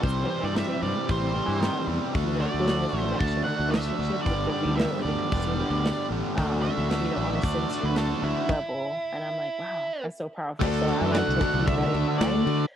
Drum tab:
CC |--------|--------|--------|--------|
HH |o-o-o-o-|o-o-o-o-|o-o-o-o-|o-o-o-o-|
SD |--o---o-|--o---o-|--o---o-|--o---o-|
BD |o---o---|o---o---|o---o---|o---o---|

CC |x-------|xxxxxxxx|
HH |--------|--------|
SD |--------|--oo--o-|
BD |o-------|o--oo---|